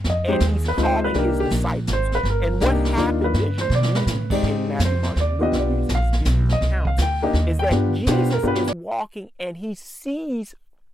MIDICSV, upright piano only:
0, 0, Header, 1, 2, 480
1, 0, Start_track
1, 0, Key_signature, -3, "minor"
1, 0, Tempo, 364520
1, 63, Time_signature, 3, 2, 24, 8
1, 11494, End_track
2, 0, Start_track
2, 0, Title_t, "Upright piano"
2, 0, Program_c, 0, 0
2, 127, Note_on_c, 0, 75, 65
2, 364, Note_on_c, 0, 56, 73
2, 368, Note_on_c, 0, 60, 66
2, 371, Note_on_c, 0, 63, 61
2, 378, Note_on_c, 0, 67, 77
2, 396, Note_off_c, 0, 75, 0
2, 428, Note_on_c, 0, 72, 88
2, 525, Note_off_c, 0, 56, 0
2, 527, Note_off_c, 0, 60, 0
2, 528, Note_off_c, 0, 63, 0
2, 532, Note_off_c, 0, 67, 0
2, 570, Note_off_c, 0, 72, 0
2, 605, Note_on_c, 0, 68, 59
2, 877, Note_off_c, 0, 68, 0
2, 900, Note_on_c, 0, 71, 80
2, 1014, Note_on_c, 0, 56, 57
2, 1017, Note_on_c, 0, 60, 49
2, 1019, Note_on_c, 0, 65, 66
2, 1024, Note_on_c, 0, 63, 55
2, 1047, Note_off_c, 0, 71, 0
2, 1093, Note_on_c, 0, 72, 88
2, 1362, Note_off_c, 0, 72, 0
2, 1375, Note_on_c, 0, 71, 75
2, 1498, Note_off_c, 0, 63, 0
2, 1505, Note_off_c, 0, 56, 0
2, 1506, Note_off_c, 0, 60, 0
2, 1507, Note_off_c, 0, 65, 0
2, 1513, Note_on_c, 0, 62, 61
2, 1514, Note_on_c, 0, 58, 63
2, 1517, Note_on_c, 0, 67, 69
2, 1518, Note_on_c, 0, 63, 53
2, 1526, Note_off_c, 0, 71, 0
2, 1550, Note_on_c, 0, 70, 72
2, 1826, Note_off_c, 0, 67, 0
2, 1832, Note_off_c, 0, 70, 0
2, 1846, Note_on_c, 0, 67, 94
2, 1942, Note_off_c, 0, 67, 0
2, 2242, Note_off_c, 0, 62, 0
2, 2243, Note_off_c, 0, 58, 0
2, 2245, Note_off_c, 0, 63, 0
2, 2542, Note_on_c, 0, 72, 86
2, 2810, Note_off_c, 0, 72, 0
2, 2830, Note_on_c, 0, 71, 72
2, 2977, Note_off_c, 0, 71, 0
2, 3029, Note_on_c, 0, 70, 76
2, 3440, Note_on_c, 0, 58, 67
2, 3445, Note_off_c, 0, 70, 0
2, 3445, Note_on_c, 0, 62, 60
2, 3445, Note_on_c, 0, 63, 64
2, 3447, Note_on_c, 0, 67, 75
2, 3899, Note_off_c, 0, 58, 0
2, 3900, Note_off_c, 0, 62, 0
2, 3900, Note_off_c, 0, 63, 0
2, 3909, Note_off_c, 0, 67, 0
2, 3919, Note_on_c, 0, 58, 63
2, 3920, Note_on_c, 0, 62, 55
2, 3920, Note_on_c, 0, 63, 58
2, 3926, Note_on_c, 0, 65, 70
2, 4213, Note_on_c, 0, 70, 56
2, 4233, Note_off_c, 0, 70, 0
2, 4270, Note_on_c, 0, 71, 68
2, 4402, Note_off_c, 0, 58, 0
2, 4403, Note_off_c, 0, 62, 0
2, 4403, Note_off_c, 0, 63, 0
2, 4406, Note_off_c, 0, 65, 0
2, 4700, Note_off_c, 0, 71, 0
2, 4753, Note_on_c, 0, 72, 83
2, 4901, Note_off_c, 0, 72, 0
2, 4935, Note_on_c, 0, 74, 88
2, 5209, Note_off_c, 0, 74, 0
2, 5217, Note_on_c, 0, 71, 57
2, 5652, Note_off_c, 0, 71, 0
2, 5681, Note_on_c, 0, 56, 61
2, 5684, Note_on_c, 0, 60, 51
2, 5689, Note_on_c, 0, 67, 66
2, 5690, Note_on_c, 0, 63, 55
2, 5690, Note_on_c, 0, 74, 80
2, 5850, Note_off_c, 0, 74, 0
2, 6295, Note_off_c, 0, 56, 0
2, 6297, Note_off_c, 0, 60, 0
2, 6299, Note_off_c, 0, 67, 0
2, 6300, Note_off_c, 0, 63, 0
2, 6389, Note_on_c, 0, 72, 73
2, 6805, Note_off_c, 0, 72, 0
2, 6851, Note_on_c, 0, 74, 79
2, 7121, Note_on_c, 0, 59, 66
2, 7121, Note_on_c, 0, 62, 57
2, 7121, Note_on_c, 0, 65, 60
2, 7126, Note_off_c, 0, 74, 0
2, 7126, Note_on_c, 0, 67, 69
2, 7146, Note_on_c, 0, 75, 82
2, 7296, Note_off_c, 0, 75, 0
2, 7354, Note_on_c, 0, 74, 68
2, 7732, Note_off_c, 0, 62, 0
2, 7732, Note_off_c, 0, 65, 0
2, 7733, Note_off_c, 0, 59, 0
2, 7735, Note_off_c, 0, 67, 0
2, 7766, Note_off_c, 0, 74, 0
2, 7833, Note_on_c, 0, 77, 89
2, 8095, Note_off_c, 0, 77, 0
2, 8593, Note_on_c, 0, 75, 85
2, 9015, Note_off_c, 0, 75, 0
2, 9047, Note_on_c, 0, 77, 80
2, 9202, Note_off_c, 0, 77, 0
2, 9244, Note_on_c, 0, 79, 93
2, 9513, Note_on_c, 0, 58, 70
2, 9516, Note_off_c, 0, 79, 0
2, 9522, Note_on_c, 0, 62, 58
2, 9523, Note_on_c, 0, 63, 65
2, 9523, Note_on_c, 0, 67, 76
2, 9538, Note_on_c, 0, 75, 68
2, 9661, Note_off_c, 0, 58, 0
2, 9666, Note_off_c, 0, 62, 0
2, 9666, Note_off_c, 0, 63, 0
2, 9666, Note_off_c, 0, 67, 0
2, 9964, Note_off_c, 0, 75, 0
2, 9998, Note_on_c, 0, 79, 94
2, 10095, Note_off_c, 0, 79, 0
2, 10163, Note_on_c, 0, 59, 64
2, 10165, Note_on_c, 0, 62, 61
2, 10167, Note_on_c, 0, 65, 58
2, 10171, Note_on_c, 0, 67, 67
2, 10431, Note_off_c, 0, 59, 0
2, 10432, Note_off_c, 0, 62, 0
2, 10433, Note_off_c, 0, 65, 0
2, 10435, Note_off_c, 0, 67, 0
2, 10631, Note_on_c, 0, 65, 72
2, 10632, Note_on_c, 0, 59, 81
2, 10636, Note_on_c, 0, 62, 75
2, 10642, Note_on_c, 0, 67, 89
2, 10684, Note_on_c, 0, 72, 74
2, 10903, Note_off_c, 0, 65, 0
2, 10904, Note_off_c, 0, 59, 0
2, 10906, Note_off_c, 0, 62, 0
2, 10909, Note_off_c, 0, 67, 0
2, 10952, Note_off_c, 0, 72, 0
2, 10963, Note_on_c, 0, 70, 90
2, 11100, Note_on_c, 0, 59, 70
2, 11104, Note_on_c, 0, 65, 69
2, 11106, Note_on_c, 0, 62, 67
2, 11107, Note_on_c, 0, 67, 71
2, 11114, Note_off_c, 0, 70, 0
2, 11161, Note_on_c, 0, 71, 82
2, 11376, Note_off_c, 0, 59, 0
2, 11378, Note_off_c, 0, 65, 0
2, 11379, Note_off_c, 0, 62, 0
2, 11380, Note_off_c, 0, 67, 0
2, 11429, Note_off_c, 0, 71, 0
2, 11431, Note_on_c, 0, 74, 80
2, 11494, Note_off_c, 0, 74, 0
2, 11494, End_track
0, 0, End_of_file